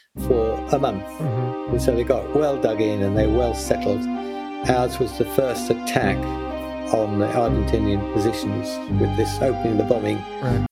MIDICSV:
0, 0, Header, 1, 6, 480
1, 0, Start_track
1, 0, Key_signature, -3, "minor"
1, 0, Tempo, 1020408
1, 92, Time_signature, 6, 3, 24, 8
1, 571, Tempo, 983607
1, 2011, Tempo, 936037
1, 2971, Tempo, 963082
1, 4411, Tempo, 1050788
1, 5205, End_track
2, 0, Start_track
2, 0, Title_t, "Violin section"
2, 0, Program_c, 0, 48
2, 95, Note_on_c, 0, 72, 29
2, 318, Note_off_c, 0, 72, 0
2, 333, Note_on_c, 0, 75, 31
2, 571, Note_off_c, 0, 75, 0
2, 572, Note_on_c, 0, 72, 28
2, 816, Note_off_c, 0, 72, 0
2, 817, Note_on_c, 0, 75, 34
2, 1055, Note_off_c, 0, 75, 0
2, 1057, Note_on_c, 0, 72, 31
2, 1274, Note_off_c, 0, 72, 0
2, 1289, Note_on_c, 0, 75, 30
2, 1526, Note_on_c, 0, 79, 35
2, 1529, Note_off_c, 0, 75, 0
2, 1752, Note_off_c, 0, 79, 0
2, 1769, Note_on_c, 0, 77, 36
2, 2008, Note_on_c, 0, 79, 31
2, 2011, Note_off_c, 0, 77, 0
2, 2257, Note_on_c, 0, 77, 37
2, 2258, Note_off_c, 0, 79, 0
2, 2499, Note_off_c, 0, 77, 0
2, 2502, Note_on_c, 0, 79, 40
2, 2720, Note_off_c, 0, 79, 0
2, 2741, Note_on_c, 0, 77, 37
2, 2973, Note_on_c, 0, 72, 45
2, 2975, Note_off_c, 0, 77, 0
2, 3193, Note_off_c, 0, 72, 0
2, 3209, Note_on_c, 0, 75, 42
2, 3451, Note_off_c, 0, 75, 0
2, 3452, Note_on_c, 0, 72, 38
2, 3690, Note_on_c, 0, 75, 45
2, 3692, Note_off_c, 0, 72, 0
2, 3928, Note_off_c, 0, 75, 0
2, 3936, Note_on_c, 0, 72, 39
2, 4154, Note_off_c, 0, 72, 0
2, 4176, Note_on_c, 0, 75, 38
2, 4415, Note_off_c, 0, 75, 0
2, 4415, Note_on_c, 0, 79, 44
2, 4629, Note_off_c, 0, 79, 0
2, 4647, Note_on_c, 0, 77, 40
2, 4884, Note_off_c, 0, 77, 0
2, 4885, Note_on_c, 0, 79, 36
2, 5129, Note_off_c, 0, 79, 0
2, 5129, Note_on_c, 0, 77, 37
2, 5205, Note_off_c, 0, 77, 0
2, 5205, End_track
3, 0, Start_track
3, 0, Title_t, "Violin section"
3, 0, Program_c, 1, 48
3, 91, Note_on_c, 1, 67, 32
3, 316, Note_off_c, 1, 67, 0
3, 329, Note_on_c, 1, 63, 30
3, 568, Note_on_c, 1, 67, 32
3, 570, Note_off_c, 1, 63, 0
3, 808, Note_on_c, 1, 63, 32
3, 814, Note_off_c, 1, 67, 0
3, 1049, Note_on_c, 1, 67, 29
3, 1050, Note_off_c, 1, 63, 0
3, 1270, Note_off_c, 1, 67, 0
3, 1289, Note_on_c, 1, 63, 33
3, 1526, Note_on_c, 1, 67, 38
3, 1529, Note_off_c, 1, 63, 0
3, 1753, Note_off_c, 1, 67, 0
3, 1776, Note_on_c, 1, 65, 32
3, 2011, Note_on_c, 1, 67, 37
3, 2014, Note_off_c, 1, 65, 0
3, 2260, Note_off_c, 1, 67, 0
3, 2264, Note_on_c, 1, 65, 38
3, 2503, Note_off_c, 1, 65, 0
3, 2505, Note_on_c, 1, 67, 36
3, 2722, Note_off_c, 1, 67, 0
3, 2737, Note_on_c, 1, 65, 38
3, 2973, Note_off_c, 1, 65, 0
3, 2973, Note_on_c, 1, 67, 45
3, 3192, Note_off_c, 1, 67, 0
3, 3206, Note_on_c, 1, 63, 39
3, 3444, Note_on_c, 1, 67, 41
3, 3449, Note_off_c, 1, 63, 0
3, 3688, Note_off_c, 1, 67, 0
3, 3696, Note_on_c, 1, 63, 47
3, 3928, Note_on_c, 1, 67, 44
3, 3931, Note_off_c, 1, 63, 0
3, 4150, Note_off_c, 1, 67, 0
3, 4165, Note_on_c, 1, 63, 37
3, 4411, Note_off_c, 1, 63, 0
3, 4416, Note_on_c, 1, 68, 42
3, 4629, Note_off_c, 1, 68, 0
3, 4645, Note_on_c, 1, 67, 38
3, 4883, Note_off_c, 1, 67, 0
3, 4883, Note_on_c, 1, 68, 38
3, 5128, Note_off_c, 1, 68, 0
3, 5128, Note_on_c, 1, 67, 38
3, 5205, Note_off_c, 1, 67, 0
3, 5205, End_track
4, 0, Start_track
4, 0, Title_t, "Viola section"
4, 0, Program_c, 2, 48
4, 95, Note_on_c, 2, 63, 30
4, 318, Note_off_c, 2, 63, 0
4, 335, Note_on_c, 2, 60, 30
4, 572, Note_off_c, 2, 60, 0
4, 574, Note_on_c, 2, 63, 30
4, 812, Note_on_c, 2, 60, 31
4, 817, Note_off_c, 2, 63, 0
4, 1048, Note_on_c, 2, 63, 31
4, 1052, Note_off_c, 2, 60, 0
4, 1270, Note_off_c, 2, 63, 0
4, 1287, Note_on_c, 2, 60, 31
4, 1526, Note_on_c, 2, 62, 34
4, 1528, Note_off_c, 2, 60, 0
4, 1753, Note_off_c, 2, 62, 0
4, 1766, Note_on_c, 2, 59, 33
4, 2007, Note_on_c, 2, 62, 30
4, 2009, Note_off_c, 2, 59, 0
4, 2255, Note_on_c, 2, 59, 36
4, 2258, Note_off_c, 2, 62, 0
4, 2490, Note_on_c, 2, 62, 39
4, 2498, Note_off_c, 2, 59, 0
4, 2714, Note_off_c, 2, 62, 0
4, 2729, Note_on_c, 2, 59, 34
4, 2969, Note_off_c, 2, 59, 0
4, 2970, Note_on_c, 2, 63, 43
4, 3191, Note_off_c, 2, 63, 0
4, 3208, Note_on_c, 2, 60, 36
4, 3447, Note_on_c, 2, 63, 40
4, 3450, Note_off_c, 2, 60, 0
4, 3689, Note_off_c, 2, 63, 0
4, 3690, Note_on_c, 2, 60, 39
4, 3926, Note_on_c, 2, 63, 39
4, 3928, Note_off_c, 2, 60, 0
4, 4149, Note_off_c, 2, 63, 0
4, 4165, Note_on_c, 2, 60, 40
4, 4407, Note_on_c, 2, 56, 40
4, 4411, Note_off_c, 2, 60, 0
4, 4625, Note_off_c, 2, 56, 0
4, 4640, Note_on_c, 2, 59, 37
4, 4879, Note_on_c, 2, 56, 32
4, 4881, Note_off_c, 2, 59, 0
4, 5126, Note_off_c, 2, 56, 0
4, 5126, Note_on_c, 2, 59, 39
4, 5205, Note_off_c, 2, 59, 0
4, 5205, End_track
5, 0, Start_track
5, 0, Title_t, "Cello section"
5, 0, Program_c, 3, 48
5, 84, Note_on_c, 3, 48, 39
5, 719, Note_off_c, 3, 48, 0
5, 809, Note_on_c, 3, 48, 46
5, 1433, Note_off_c, 3, 48, 0
5, 1521, Note_on_c, 3, 48, 46
5, 2161, Note_off_c, 3, 48, 0
5, 2254, Note_on_c, 3, 48, 53
5, 2877, Note_off_c, 3, 48, 0
5, 2966, Note_on_c, 3, 48, 61
5, 3597, Note_off_c, 3, 48, 0
5, 3688, Note_on_c, 3, 48, 60
5, 4316, Note_off_c, 3, 48, 0
5, 4406, Note_on_c, 3, 43, 59
5, 5033, Note_off_c, 3, 43, 0
5, 5127, Note_on_c, 3, 43, 53
5, 5205, Note_off_c, 3, 43, 0
5, 5205, End_track
6, 0, Start_track
6, 0, Title_t, "Double bass section"
6, 0, Program_c, 4, 48
6, 88, Note_on_c, 4, 36, 43
6, 721, Note_off_c, 4, 36, 0
6, 812, Note_on_c, 4, 36, 42
6, 1435, Note_off_c, 4, 36, 0
6, 1524, Note_on_c, 4, 36, 46
6, 2163, Note_off_c, 4, 36, 0
6, 2255, Note_on_c, 4, 36, 48
6, 2878, Note_off_c, 4, 36, 0
6, 2965, Note_on_c, 4, 36, 53
6, 3596, Note_off_c, 4, 36, 0
6, 3688, Note_on_c, 4, 36, 56
6, 4316, Note_off_c, 4, 36, 0
6, 4411, Note_on_c, 4, 31, 55
6, 5035, Note_off_c, 4, 31, 0
6, 5129, Note_on_c, 4, 31, 44
6, 5205, Note_off_c, 4, 31, 0
6, 5205, End_track
0, 0, End_of_file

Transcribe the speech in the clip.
for a month. hmm And so they got well dug in and they were well settled. Ours was the first attack on the Argentinian positions with this opening the bombing. Right.